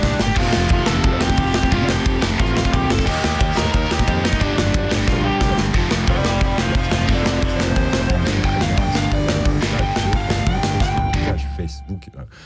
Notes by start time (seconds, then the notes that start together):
Already playing: G2 D3 G3 D4 D5
0.03 C2, kick, snare
0.19 G1 G4 G5, snare
0.36 F1 F2 C3 F3 F4 F5, kick, crash
0.53 F1, snare
0.69 F1 F4 F5, kick, ride
0.86 F1 C3 F3 A4 A5, snare
0.91 F2
1.04 F1 A4 A5, kick, ride
1.20 F1 G4 G5, snare
1.30 kick
1.37 F1, kick, ride
1.54 G4 G5, snare
1.63 kick
1.71 F1 F2 C3 F3 F4 F5, kick, ride
1.87 F1 G4 G5, snare
2.06 F1, kick, ride
2.21 F1 C3 F3, snare
2.25 F2
2.39 A1 F4 F5, kick, ride
2.57 F4 F5, snare
2.65 kick
2.72 A#1 G4 G5, kick, ride
2.90 F1 A4 A5, snare
2.99 kick
3.06 D#2 D#3 A#3 G4 G5, kick, crash
3.10 D#4
3.24 D#2 G4 G5, snare
3.39 D#2 G4 G5, kick, ride
3.56 D#2 D#3 A#3 D#4 A#4 A#5, snare
3.72 D#2 A#4 A#5, kick, ride
3.91 D#2 G4 G5, snare
3.99 kick
4.08 F2, kick, ride
4.24 D#4 D#5, snare
4.33 kick
4.40 G1 G2 D3 G3 D4 D5, kick, ride
4.57 G1 D4 D5, snare
4.74 G1, kick, ride
4.90 G1 G2 D3 G3, snare
5.07 A#1 F4 F5, kick, snare
5.24 G4 G5
5.41 C2, kick, snare
5.58 G1, snare
5.73 F1 F2 C3 F3, kick, open hi-hat
5.91 F1, snare
6.07 F1 D5 G5, kick, open hi-hat
6.25 F1 D5 G5, snare
6.41 F1 D5 G5, kick, open hi-hat
6.58 F1 C5 F5, snare
6.75 F1 C5 F5, kick, open hi-hat
6.91 F1 C5 F5, snare
7.07 F1 F2 C3 F3, kick, open hi-hat
7.12 A4 D5
7.25 F1 A4 D5, snare
7.42 F1 A4 D5, kick, open hi-hat
7.58 F1 C5, snare
7.76 D#2, kick, open hi-hat
7.93 F1, snare
8.10 F1, kick, open hi-hat
8.25 G1 G2 D3, snare
8.30 G3
8.44 G1 G5, kick, open hi-hat
8.60 G1 F5, snare
8.78 G1 G5, kick, open hi-hat
8.94 G1 F5, snare
9.11 G1 D5, kick, open hi-hat
9.28 G1, snare
9.45 G1, kick, open hi-hat
9.61 G1 G2 D3, snare
9.65 G3
9.79 G1 G5, kick, open hi-hat
9.95 G1 G5, snare
10.13 G1 F5, kick, open hi-hat
10.29 G1, snare
10.46 F1 G5, kick, open hi-hat
10.63 G1, snare
10.80 G1 G5, kick, snare
10.96 G1, floor tom
11.14 G1 G2 D3 G3, kick, floor tom, ride bell